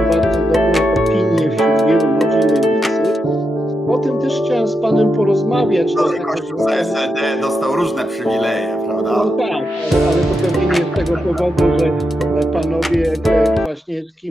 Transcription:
Already playing: A1 A3 E4 G4 A4 C#5 E5
0.12 C#2, closed hi-hat
0.23 A1 G4, kick
0.34 A1, closed hi-hat
0.53 A1 A3 A4 C#5 E5, cross-stick, closed hi-hat
0.75 C#5, clap, closed hi-hat
0.86 G1
0.96 A2 C#5, kick
1.06 closed hi-hat
1.38 C#3, cross-stick, closed hi-hat
1.48 A2
1.57 A3 E4 A4 C#5 G5, closed hi-hat
1.79 closed hi-hat
1.90 G4
2.00 closed hi-hat
2.20 A3 A4 C#5 E5, cross-stick, closed hi-hat
2.30 A3 A4 C#5 E5
2.42 closed hi-hat
2.49 closed hi-hat
2.56 closed hi-hat
2.63 A4, closed hi-hat
2.84 E4, clap
3.05 open hi-hat
3.15 closed hi-hat
3.24 D3 D4 F4 A4
3.56 G4
3.86 D3 D4 F4 G4 A4
4.09 C#5
4.29 D5
4.90 D3 D4 F4 A4
5.23 G4
5.53 D3 D4 F4 A4
5.63 D3 D4 F4 A4
5.96 A4
6.17 F4
6.57 A3 E4 A4 C#5 E5
6.90 G4
7.20 A3 A4 C#5 E5
7.42 C#5
7.63 C#5
8.24 A3 E4 A4 C#5 G5, riser
8.56 G4
8.86 A3 A4 C#5 E5
8.97 A3 A4 C#5 E5
9.30 A4
9.50 E4
9.91 D2 D3 D4 F4 A4, kick, closed hi-hat, crash, downlifter
10.12 closed hi-hat
10.23 D2, kick
10.34 A2, closed hi-hat
10.39 closed hi-hat
10.44 closed hi-hat
10.49 D3, closed hi-hat
10.54 D2 D4 F4 G4, cross-stick, closed hi-hat
10.75 clap, closed hi-hat
10.96 D2, kick
11.06 closed hi-hat
11.38 closed hi-hat
11.57 D2 D3 D4 F4 A4, kick, closed hi-hat
11.79 closed hi-hat
11.90 A2
12.00 D2, closed hi-hat
12.11 closed hi-hat
12.20 D3 D4 F4 A4, cross-stick, closed hi-hat
12.30 D3 D4 F4 A4
12.42 closed hi-hat
12.63 closed hi-hat
12.84 clap
12.94 D2, kick
13.05 open hi-hat
13.15 closed hi-hat
13.24 A1 A3 E4 A4 C#5 E5, kick, closed hi-hat
13.46 C#2, closed hi-hat
13.57 A1 G4, kick

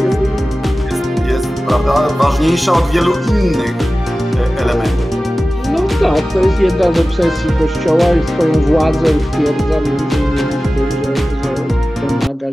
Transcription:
Already playing: C3 G3 A#3 C4 D#4 G4 A#4 D#5 G5 C6
0.12 C2, kick, closed hi-hat
0.25 closed hi-hat
0.38 C3 G3 A#3 C4 D#4, kick, closed hi-hat
0.51 C3, closed hi-hat
0.64 C2, kick, snare, closed hi-hat
0.77 snare, closed hi-hat
0.90 C3 F3 G#3 C4 F4, closed hi-hat
1.04 C3, closed hi-hat
1.17 C2 G#4 C5 F5 C6, kick, closed hi-hat
1.30 closed hi-hat
1.43 C3 F3 G#3 C4 F4, closed hi-hat
1.56 C3, closed hi-hat
1.69 C2 G#4, kick, snare, closed hi-hat
1.96 C3 F3 G#3 C4 F4, closed hi-hat
2.09 C3, closed hi-hat
2.22 C2 G#4, kick, closed hi-hat
2.35 closed hi-hat
2.48 C3 F3 G#3 C4 F4, closed hi-hat
2.62 C3, closed hi-hat
2.75 C2, kick, snare, closed hi-hat
2.88 closed hi-hat
3.01 A#2 C3 F3 A#3 D4 F4 C5, closed hi-hat
3.14 C3, closed hi-hat
3.27 A#1 A#4 D5 D6, kick, closed hi-hat
3.41 closed hi-hat
3.54 A#2 F3 A#3 D4 F4, closed hi-hat
3.67 A#2, closed hi-hat
3.80 A#1 G4, kick, snare, closed hi-hat
4.06 A#2 F3 A#3 D4 F4, closed hi-hat
4.20 A#2, closed hi-hat
4.33 A#1, kick, closed hi-hat
4.46 closed hi-hat
4.59 A#2 F3 A#3 D4 F4, kick, closed hi-hat
4.72 A#2 F3 A#3 D4 F4, closed hi-hat
4.85 A#1, kick, snare, closed hi-hat
4.99 snare, closed hi-hat
5.11 A#2 G3 A#3 D#4 G4, closed hi-hat
5.25 A#2, closed hi-hat
5.38 D#2 D#5 G5 D#6, kick, closed hi-hat
5.51 closed hi-hat
5.64 A#1 G3 A#3 D#4 G4, closed hi-hat
5.77 A#1, closed hi-hat
5.90 D#2 A#4, kick, snare, clap, closed hi-hat
6.17 A#1 G3 A#3 D#4 G4, clap, closed hi-hat
6.30 A#1, closed hi-hat
6.43 D#2 A#4, kick, closed hi-hat
6.56 closed hi-hat
6.70 A#1 G3 A#3 D#4 G4, closed hi-hat
6.83 A#1, closed hi-hat
6.96 D#2, kick, snare, clap, closed hi-hat
7.09 closed hi-hat
7.22 A#1 C3 G3 A#3 C4 D#4 C5, closed hi-hat
7.35 A#1, closed hi-hat
7.49 C2 A#4 C6, kick, closed hi-hat
7.62 closed hi-hat
7.75 C3 G3 A#3 C4 D#4, closed hi-hat
7.88 C3, closed hi-hat
8.01 C2 G4, kick, snare, clap, closed hi-hat
8.27 C3 G3 A#3 C4 D#4, closed hi-hat
8.41 C3, closed hi-hat
8.54 C2, kick, closed hi-hat
8.67 closed hi-hat
8.80 C3 G3 A#3 C4 D#4, kick, closed hi-hat
8.93 C3, closed hi-hat
9.06 C2, kick, snare, clap, closed hi-hat
9.20 snare, closed hi-hat
9.33 C3 F3 G#3 C4 F4 G#4, closed hi-hat
9.46 C3, closed hi-hat
9.59 C2 G#4 C5 F5, kick, closed hi-hat
9.72 closed hi-hat
9.85 C3 F3 G#3 C4 F4, closed hi-hat
9.98 C3, closed hi-hat
10.11 C2 C5, kick, snare, clap, closed hi-hat
10.38 C3 F3 G#3 C4 F4, clap, closed hi-hat
10.51 C3, closed hi-hat
10.64 C2 G#4, kick, closed hi-hat
10.78 closed hi-hat
10.91 C3 F3 G#3 C4 F4, closed hi-hat
11.04 C3, closed hi-hat
11.17 C2 G#4, kick, snare, clap, closed hi-hat
11.30 closed hi-hat
11.43 A#2 C3 F3 A#3 D4 F4, closed hi-hat
11.56 C3, closed hi-hat
11.69 A#1 A#4 D5 D6, kick, closed hi-hat
11.83 closed hi-hat
11.96 A#2 F3 A#3 D4 F4, closed hi-hat
12.09 A#2, closed hi-hat
12.22 A#1, kick, snare, clap, closed hi-hat

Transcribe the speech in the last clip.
jest, jest, jest, prawda, ważniejsza od wielu innych e, elementów. No tak, to jest jedna z obsesji Kościoła i swoją władzę utwierdza między innymi w tym, że, że domaga